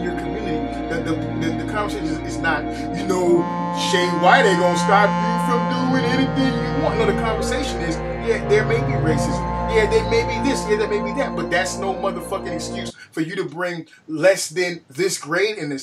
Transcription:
0.00 3.31 A#1 medium
0.00 3.32 A#2 medium
0.00 3.33 C#4 medium
0.00 4.98 D#4 medium
0.00 5.65 A#4 medium
0.00 7.31 F5 medium
3.25 3.38 G3 medium
3.32 12.91 A#1 medium
3.32 12.91 A#2 medium
3.32 12.91 A#3 medium
3.32 12.91 C5 medium
3.37 5.91 F3 loud
5.56 12.91 C5 medium
5.74 12.91 F4 medium
5.89 8.17 D#3 loud
8.42 9.10 C#3 medium
9.08 11.63 F3 medium

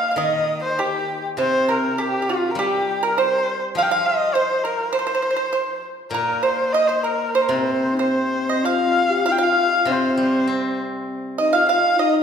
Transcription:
0.00 0.17 A#2 soft
0.00 0.10 F5 medium
0.00 0.17 F5 medium
0.11 0.17 F5 medium
0.16 1.98 D#3 soft
0.16 0.75 D#5 medium
0.16 0.60 D#5 medium
0.63 0.81 C5 medium
0.79 1.21 G4 medium
0.79 1.25 G4 medium
1.37 3.17 C3 medium
1.37 1.67 C5 medium
1.37 1.72 C5 medium
1.69 1.97 A#4 medium
1.69 2.03 A#4 medium
1.98 2.20 G4 medium
1.98 2.30 G4 medium
2.22 2.29 G4 soft
2.29 2.52 F4 medium
2.29 2.57 F4 medium
2.51 2.61 A#4 medium
2.55 4.33 G3 soft
2.55 3.00 G4 medium
2.60 3.06 G4 medium
3.03 3.17 A#4 medium
3.03 3.20 A#4 medium
3.18 3.59 C5 medium
3.18 3.62 C5 medium
3.75 5.52 F3 medium
3.75 3.84 F5 medium
3.75 3.90 F5 medium
3.82 3.92 G5 medium
3.90 4.07 F5 medium
3.90 4.32 F5 medium
4.06 4.35 D#5 medium
4.34 4.65 C5 medium
4.34 4.62 C5 medium
4.63 4.96 A#4 medium
4.63 4.92 A#4 medium
4.93 4.98 C5 medium
4.93 5.83 C5 medium
4.99 5.05 C5 soft
5.07 5.13 C5 medium
5.15 5.21 C5 medium
5.22 5.29 C5 medium
5.31 5.35 C5 soft
5.36 5.44 C5 medium
5.53 5.81 C5 medium
6.11 7.48 A#2 medium
6.11 6.44 A#4 medium
6.11 6.42 A#4 medium
6.43 6.71 C5 medium
6.43 6.74 C5 medium
6.72 6.88 D#5 medium
6.87 7.05 C5 medium
6.87 7.03 C5 medium
7.03 7.36 A#4 medium
7.03 7.33 A#4 medium
7.34 7.43 C5 medium
7.34 7.48 C5 medium
7.42 7.50 A#4 medium
7.49 9.39 C3 medium
7.49 7.72 A#4 medium
7.49 7.99 C5 medium
7.72 7.98 C5 medium
7.92 8.02 D#4 soft
7.99 8.65 C4 medium
7.99 8.44 C5 medium
7.99 8.66 C5 medium
8.49 8.63 D#5 medium
8.64 9.12 F4 medium
8.64 9.26 F5 medium
8.64 9.22 F5 medium
9.10 9.27 G4 medium
9.26 9.33 D#4 medium
9.26 9.29 F4 medium
9.26 9.37 F5 medium
9.26 9.33 F5 medium
9.32 9.38 F4 medium
9.32 9.44 G5 medium
9.38 9.83 F4 medium
9.38 9.67 F5 medium
9.43 9.93 F5 medium
9.67 9.83 D#5 medium
9.85 11.67 C3 medium
9.85 9.92 D#4 medium
9.85 10.74 C5 medium
9.91 10.44 C4 medium
9.91 10.80 C5 medium
10.17 11.38 G3 soft
10.47 10.75 C4 soft
10.47 11.68 C4 soft
11.38 11.55 D#4 medium
11.38 11.52 D#5 medium
11.38 11.56 D#5 medium
11.53 11.68 F4 medium
11.53 11.67 F5 medium
11.53 11.68 F5 medium
11.69 11.96 F4 medium
11.69 12.01 F5 medium
11.69 11.96 F5 medium
11.98 12.23 D#4 medium
11.98 12.23 D#5 medium
11.98 12.22 D#5 medium

